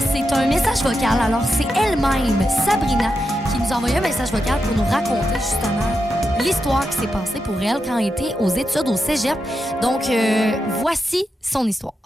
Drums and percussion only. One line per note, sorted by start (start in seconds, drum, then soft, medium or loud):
0.05 kick loud
0.05 cabasa medium
0.23 cabasa soft
0.34 open hi-hat medium
0.34 djembe tone medium
0.34 low conga medium
0.52 cabasa medium
0.64 kick loud
0.64 cross-stick medium
0.64 cabasa medium
0.81 low conga medium
0.81 cabasa soft
0.94 open hi-hat medium
1.11 djembe slap medium
1.11 cabasa medium
1.23 kick medium
1.23 low conga medium
1.23 cabasa medium
1.41 cabasa soft
1.53 open hi-hat loud
1.70 cross-stick medium
1.70 low conga medium
1.70 cabasa medium
1.82 kick loud
1.82 djembe tone medium
1.82 cabasa medium
1.99 djembe tone medium
1.99 cabasa soft
2.11 open hi-hat medium
2.11 djembe slap medium
2.11 low conga medium
2.28 djembe tone medium
2.28 cabasa medium
2.41 kick loud
2.41 cabasa medium
2.58 low conga medium
2.58 cabasa soft
2.70 open hi-hat medium
2.70 djembe tone medium
2.88 cabasa medium
2.99 kick medium
2.99 cross-stick medium
2.99 low conga medium
2.99 cabasa soft
3.16 djembe tone soft
3.16 cabasa soft
3.29 open hi-hat loud
3.46 djembe slap medium
3.46 low conga medium
3.46 cabasa medium
3.58 kick loud
3.58 cabasa medium
3.76 cabasa soft
3.88 open hi-hat loud
3.88 low conga medium
4.05 cross-stick medium
4.05 cabasa medium
4.17 kick loud
4.17 cabasa medium
4.34 low conga medium
4.34 cabasa soft
4.47 open hi-hat medium
4.47 djembe bass medium
4.63 djembe slap medium
4.63 djembe tone medium
4.63 cabasa medium
4.76 kick loud
4.76 low conga medium
4.76 cabasa medium
4.93 djembe slap soft
4.93 cabasa soft
5.05 open hi-hat loud
5.05 djembe tone medium
5.22 low conga medium
5.22 cabasa medium
5.35 kick loud
5.35 cross-stick medium
5.35 cabasa soft
5.52 djembe bass medium
5.52 cabasa soft
5.64 open hi-hat medium
5.64 low conga medium
5.81 djembe slap medium
5.81 cabasa medium
5.94 kick loud
5.94 cabasa medium
6.10 low conga medium
6.10 cabasa soft
6.23 open hi-hat loud
6.23 djembe slap soft
6.23 djembe bass medium
6.40 cross-stick medium
6.40 cabasa medium
6.52 kick loud
6.52 djembe tone medium
6.52 low conga medium
6.52 cabasa medium
6.70 djembe tone medium
6.70 cabasa soft
6.82 open hi-hat medium
6.82 djembe slap medium
6.98 djembe tone medium
6.98 low conga medium
6.98 cabasa medium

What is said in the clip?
C'est un message vocal. Alors, c'est elle-même, Sabrina, qui nous a envoyé un message vocal pour nous raconter justement l'histoire qui s'est passée pour elle quand elle était aux études au cégep. Donc, euh, voici son histoire.